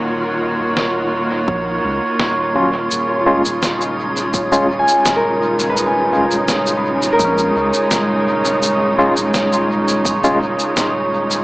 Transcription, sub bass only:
\new Staff \with { instrumentName = "Sub bass" } { \clef bass \time 4/4 \key des \mixolydian \tempo 4 = 84 ees,,8. ees,,4~ ees,,16 bes,,8 des,16 r16 ees,,4 | ees,,8. ees,,2 r16 ees,,4~ | ees,,8. ees,,4~ ees,,16 bes,,8 des,16 r16 ees,,4~ | ees,,8. ees,,2 r16 ees,,4 | }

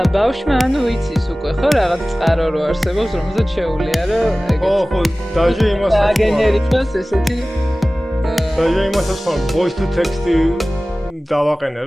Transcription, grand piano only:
\new Staff \with { instrumentName = "Grand piano" } { \time 4/4 \key g \minor \tempo 4 = 108 << { r1 | r2 r8 a''8 r8 d''8 | r1 | r2. r16 g''16 bes''8 |
r1 | } \\ { <g f' bes'>8 r16 <g f' bes'>8 <g f' bes'>8 r16 <g f' bes'>8 r16 <g f' bes'>8 r16 <g f' bes'>8 | <f d' c''>8 r16 <f d' c''>8 <f d' g'>8 r16 <f d' c''>8 r16 <f d' f'>8 r16 <f d' f'>8 | <g f' b'>8 r16 <g f' b'>8 <g f' b'>8 r16 <g f' b'>8 r16 <g f' b'>8 r16 <bes ees' c''>8~ | <bes ees' c''>8 r16 <bes ees' f'>8 <bes ees' c''>8 r16 <bes ees' c''>8 r16 <bes ees' a'>8 r16 <bes ees' c''>8 |
<g f' bes'>8 r16 <g f' bes'>8 r16 <g f' bes'>8 <g f' bes'>8. r16 <g f' c''>8. r16 | } >> }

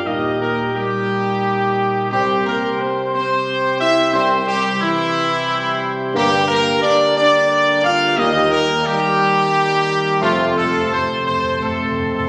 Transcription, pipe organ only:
<<
  \new Staff \with { instrumentName = "Pipe organ" } { \time 3/4 \key ees \lydian \tempo 4 = 88 << { g'2. | g'2.~ | g'2.~ | g'2. |
g'2. | c''2. | } \\ { ees'2. | c'2.~ | c'2. | bes2.~ |
bes2. | c'2. | } >> }
  \new Staff \with { instrumentName = "Pipe organ" } { \clef bass \time 3/4 \key ees \lydian << { g2.~ | g2.~ | g2. | g2.~ |
g2. | a2. | } \\ { bes,2. | c2.~ | c2. | d2. |
ees2. | c2. | } >> }
>>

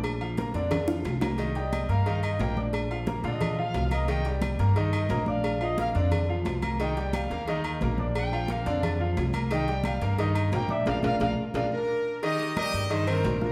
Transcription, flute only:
\new Staff \with { instrumentName = "Flute" } { \time 4/4 \key c \minor \tempo 4 = 177 r1 | r8 ees''4 f''4 ees''8 g''8 r8 | r4. ees''4 f''4 ees''8 | g''8 r2 ees''4 f''8~ |
f''8 ees''8 f''8 r2 r8 | g''4 f''4 ees''8 r4. | g''4 f''4 d''8 r4. | g''4 f''4 ees''8 r8 g''8 e''8 |
f''8 f''8 f''8 r8 f''8 r4. | r1 | }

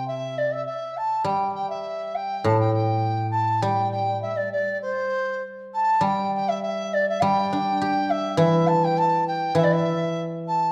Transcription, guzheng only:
\new Staff \with { instrumentName = "Guzheng" } { \clef bass \time 2/4 \tempo 4 = 101 c4 r4 | g2 | a,2 | g2~ |
g4 r4 | g2 | g8 d'8 g'4 | e2 |
e2 | }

